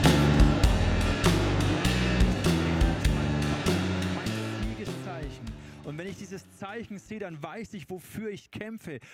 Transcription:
0.03 fingered electric bass D2, snare, ride
0.40 kick, ride
0.63 fingered electric bass E1, kick, ride
1.01 ride
1.23 fingered electric bass G1, snare, ride
1.60 ride
1.85 fingered electric bass B1, ride
2.20 kick, ride
2.44 fingered electric bass E2, snare, ride
2.81 kick, ride
3.05 fingered electric bass D2, kick, ride
3.42 ride
3.66 fingered electric bass F#2, snare, ride
4.02 ride
4.26 fingered electric bass A2, ride
4.63 kick, ride
4.86 fingered electric bass C3, snare, ride
5.23 kick, ride
5.47 fingered electric bass D2, kick, ride
5.84 ride
6.07 fingered electric bass F#2, snare, ride
6.44 ride
6.69 fingered electric bass A2, ride
7.06 kick, ride
7.30 fingered electric bass C3, snare, ride
7.69 snare
7.79 floor tom

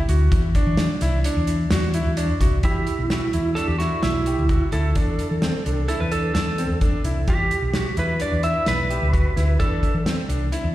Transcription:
0.08 fingered electric bass D2, grand piano F#4, closed hi-hat
0.31 fingered electric bass E2, kick, closed hi-hat
0.55 grand piano D4, kick, closed hi-hat
0.67 fingered electric bass E3
0.77 snare, closed hi-hat
1.01 fingered electric bass C2, grand piano E4, snare, closed hi-hat
1.24 grand piano D4, closed hi-hat
1.37 fingered electric bass E2
1.47 closed hi-hat
1.71 fingered electric bass E2, grand piano F#4, snare, closed hi-hat
1.94 grand piano E4, closed hi-hat
2.06 fingered electric bass E2
2.17 grand piano D4, closed hi-hat
2.40 fingered electric bass C2, grand piano F#4, kick, snare, closed hi-hat
2.63 fingered electric bass E2, lead electric guitar E4, grand piano G4, kick, closed hi-hat
2.87 closed hi-hat
2.99 fingered electric bass B1
3.10 grand piano F#4, snare, closed hi-hat
3.33 fingered electric bass E2, grand piano E4, closed hi-hat
3.55 grand piano D4, lead electric guitar A4, closed hi-hat
3.67 fingered electric bass E2, lead electric guitar G4
3.79 grand piano E4, lead electric guitar F#4, snare, closed hi-hat
4.03 fingered electric bass B1, lead electric guitar E4, snare, closed hi-hat
4.26 grand piano G4, closed hi-hat
4.38 fingered electric bass D2
4.49 grand piano F#4, kick, closed hi-hat
4.72 fingered electric bass D2, grand piano E4, lead electric guitar A4, closed hi-hat
4.95 fingered electric bass E2, grand piano D4, kick, closed hi-hat
5.19 closed hi-hat
5.31 fingered electric bass E3
5.42 grand piano C4, snare, closed hi-hat
5.66 fingered electric bass C2, grand piano D4, closed hi-hat
5.88 grand piano E4, lead electric guitar A4, closed hi-hat
6.00 fingered electric bass E2, lead electric guitar B4
6.12 grand piano D4, lead electric guitar A4, closed hi-hat
6.34 fingered electric bass E2, lead electric guitar A4, snare, closed hi-hat
6.58 grand piano C4, closed hi-hat
6.69 fingered electric bass E2
6.81 grand piano D4, kick, closed hi-hat
7.04 fingered electric bass C2, grand piano E4, closed hi-hat
7.28 fingered electric bass E2, grand piano G4, lead electric guitar G4, kick, closed hi-hat
7.51 closed hi-hat
7.62 fingered electric bass B1
7.74 grand piano F#4, snare, closed hi-hat
7.97 fingered electric bass E2, grand piano E4, lead electric guitar B4, closed hi-hat
8.20 grand piano D4, lead electric guitar D5, closed hi-hat
8.32 fingered electric bass E2
8.43 grand piano E4, lead electric guitar E5, closed hi-hat
8.66 fingered electric bass B1, lead electric guitar B4, snare, closed hi-hat
8.90 grand piano G4, closed hi-hat
9.02 fingered electric bass D2
9.13 grand piano F#4, kick, closed hi-hat
9.36 fingered electric bass D2, grand piano E4, snare, closed hi-hat
9.59 fingered electric bass E2, grand piano D4, lead electric guitar A4, kick, closed hi-hat
9.83 kick, closed hi-hat
9.94 fingered electric bass E3
10.06 grand piano C4, snare, closed hi-hat
10.28 fingered electric bass C2, grand piano D4, closed hi-hat
10.52 grand piano E4, closed hi-hat
10.64 fingered electric bass E2

